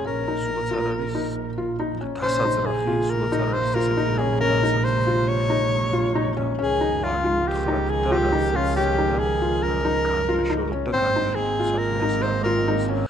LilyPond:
<<
  \new Staff \with { instrumentName = "Soprano saxophone" } { \time 5/4 \key bes \dorian \tempo 4 = 138 bes'1 r4 | c''4 aes'4 bes'4 c''8 bes'4 aes'8 | bes'4 c''4 des''2~ des''8 r8 | aes'4 f'4 g'4 aes'8 g'4 f'8 |
g'4 aes'4 bes'2~ bes'8 r8 | c''4 aes'4 bes'4 c''8 bes'4 r8 | }
  \new Staff \with { instrumentName = "Felt piano" } { \time 5/4 \key bes \dorian des'8 ees'4 f'4 ees'4 f'8 ees'8 des'8 | des'8 ees'4 f'4 ees'4 f'8 ees'8 des'8 | des'8 ees'4 f'4 ees'4 f'8 ees'8 des'8 | des'8 ees'4 f'4 ees'4 f'8 ees'8 des'8 |
des'8 ees'4 f'4 ees'4 f'8 ees'8 des'8 | c'8 ees'4 f'4 ees'4 f'8 ees'8 des'8 | }
  \new Staff \with { instrumentName = "Woodwind section" } { \clef bass \time 5/4 \key bes \dorian << { r1 r4 | <c des>1~ <c des>4~ | <c des>1~ <c des>4 | <ees des'>1~ <ees des'>4~ |
<ees des'>1~ <ees des'>4 | <aes c'>1~ <aes c'>4 | } \\ { r1 r4 | bes1~ bes4 | aes1~ aes4 | f1~ f4~ |
f1~ f4 | bes1~ bes4 | } >> }
  \new Staff \with { instrumentName = "Double bass" } { \clef bass \time 5/4 \key bes \dorian bes,,1~ bes,,4 | bes,,1~ bes,,4~ | bes,,1~ bes,,4 | des,1~ des,4~ |
des,1~ des,4 | aes,,1~ aes,,4 | }
>>